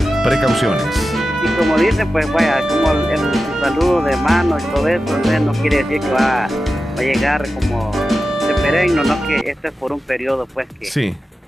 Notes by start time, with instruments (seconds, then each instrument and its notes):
Already playing: grand piano A3 B3 D4 F4 G4
0.00 upright bass G1, clean electric guitar G2 D3, kick, closed hi-hat
0.05 harmonica E5
0.30 clean electric guitar G2 D3, closed hi-hat
0.47 upright bass B1, clean electric guitar G2 E3, grand piano A3 B3 D4 F4 G4, snare, closed hi-hat
0.68 harmonica D5
0.79 clean electric guitar G2 D3, closed hi-hat
0.84 harmonica B4
0.96 upright bass D2, clean electric guitar G2 E3, kick, snare
1.01 harmonica A4
1.13 harmonica B4, snare
1.28 clean electric guitar G2 E3
1.33 harmonica B4
1.44 upright bass B1, clean electric guitar G2 E3, grand piano A3 B3 D4 F4 G4, snare
1.60 snare
1.74 clean electric guitar G2 D3, snare
1.91 upright bass G1, clean electric guitar G2 D3, kick, closed hi-hat
2.21 clean electric guitar G2 D3, closed hi-hat
2.27 harmonica D5
2.39 upright bass B1, clean electric guitar G2 E3, snare, closed hi-hat
2.69 clean electric guitar G2 D3, grand piano A3 B3 D4 F4 G4, closed hi-hat
2.86 upright bass D2, clean electric guitar G2 E3, kick, closed hi-hat
3.16 clean electric guitar G2 E3, grand piano A3 B3 D4 F4 G4, closed hi-hat
3.22 harmonica A#4
3.33 upright bass B1, clean electric guitar G2 E3, snare, closed hi-hat
3.37 harmonica G4
3.53 harmonica A#4
3.64 clean electric guitar G2 D3, closed hi-hat
3.69 harmonica G4
3.81 upright bass C2, clean electric guitar C3 G3, kick, closed hi-hat
3.85 harmonica G4
4.12 clean electric guitar C3 G3, closed hi-hat
4.28 upright bass E2, clean electric guitar C3 A3, snare, closed hi-hat
4.59 clean electric guitar C3 G3, tenor saxophone D4, closed hi-hat
4.76 upright bass G2, clean electric guitar C3 A3, tenor saxophone C4, kick, closed hi-hat
4.95 tenor saxophone G3
5.06 clean electric guitar C3 A3, grand piano A#3 C4 D4 E4 G4, closed hi-hat
5.11 tenor saxophone D4
5.23 upright bass A1, clean electric guitar C3 A3, tenor saxophone C4, snare, closed hi-hat
5.42 tenor saxophone G3
5.54 clean electric guitar C3 G3, closed hi-hat
5.58 tenor saxophone D4
5.71 upright bass G1, clean electric guitar G2 D3, tenor saxophone D4, kick, closed hi-hat
5.89 tenor saxophone G3
6.01 clean electric guitar G2 D3, tenor saxophone G3, grand piano A3 B3 D4 F4 G4, closed hi-hat
6.18 upright bass B1, clean electric guitar G2 E3, snare, closed hi-hat
6.49 clean electric guitar G2 D3, grand piano A3 B3 D4 F4 A4, closed hi-hat
6.66 upright bass D2, clean electric guitar G2 E3, kick, closed hi-hat
6.96 clean electric guitar G2 E3, closed hi-hat
7.14 upright bass B1, clean electric guitar G2 E3, snare, closed hi-hat
7.45 clean electric guitar G2 D3, closed hi-hat
7.62 upright bass G1, clean electric guitar G2 D3, kick, closed hi-hat
7.93 clean electric guitar G2 D3, grand piano A3 B3 D4 F4 G4, closed hi-hat
7.98 harmonica D5
8.09 upright bass B1, clean electric guitar G2 E3, snare, closed hi-hat
8.40 clean electric guitar G2 D3, grand piano A3 B3 D4 F4 G4, closed hi-hat
8.57 upright bass D2, clean electric guitar G2 E3, kick, closed hi-hat
8.88 clean electric guitar G2 E3, closed hi-hat
8.94 harmonica A#4
9.04 upright bass B1, clean electric guitar G2 E3, snare, closed hi-hat
9.09 harmonica G4
9.24 harmonica A#4
9.36 clean electric guitar G2 D3, snare